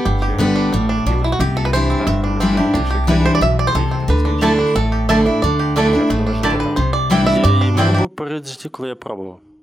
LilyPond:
<<
  \new Staff \with { instrumentName = "Mandolin" } { \time 4/4 \key c \lydian \tempo 4 = 179 r1 | r1 | r1 | r4 <a e' d'' a''>16 r4. r16 <a e' d'' a''>16 r8. |
r4 <a e' d'' a''>16 r4. r16 <a e' d'' a''>16 r8. | r4 <c' e' d'' g''>16 r4. r16 <c' e' d'' g''>16 r8. | }
  \new Staff \with { instrumentName = "Five-string banjo" } { \time 4/4 \key c \lydian << { g'4. r4. d'8 e'16 fis'16 | g'8 a'16 b'16 c''4 e''4 r4 | r4 b'8 c''16 d''16 e''8 d''16 c''16 a'4 | b'4 r4 a'4 e''4 |
d''4 r2 r8 b'8 | c''8 d''4 e''8 d''4 r4 | } \\ { b8 g'8 b8 d'8 g8 d'4. | r4. c'4 d'8 c'8 g'8 | d'8 g'4. r4. c'8 | r8 d'8 a8 d'4 g'4 d'8~ |
d'8 g'8 d'8 d'8 a8 d'8 g'4 | r4 g4. d'8 c'8 g'8 | } >> }
  \new Staff \with { instrumentName = "Steel-string acoustic guitar" } { \clef bass \time 4/4 \key c \lydian << { r4 <d g b g'>4 r2 | r4 <e g d' e'>4 r4 <e g d' e'>8 <d' e'>8 | r4 <e g d' e'>4 r2 | r4 <d a d' e'>4 r4 <d a d' e'>8 <d' e'>8 |
r4 <d a d' e'>8 <d' e'>8 r2 | r4 <e g d' e'>4 r4 <e g d' e'>4 | } \\ { g,2 a,4 b,4 | c2 g,2 | c2 b,4 c4 | d2 a,2 |
d2 a,4 d4 | c2 g,2 | } >> }
  \new Staff \with { instrumentName = "Upright bass" } { \clef bass \time 4/4 \key c \lydian g,,4 g,,4 a,,4 b,,4 | c,2 g,,2 | c,2 b,,4 c,4 | d,2 a,,2 |
d,2 a,,2 | c,2 g,2 | }
>>